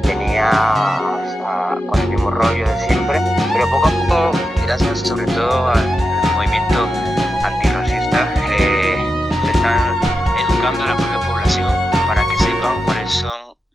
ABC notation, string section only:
X:1
M:4/4
L:1/8
Q:1/4=126
K:F#
V:1 name="String section"
[Aa]4- [Aa] [Gg]3 | [Aa]8- | [Aa]6 [Gg]2 | [Ff]6 [Bb]2 |
[Aa]4- [Aa] [Bb]3 | [cc']8- | [cc']4- [cc'] [Ff]3 |]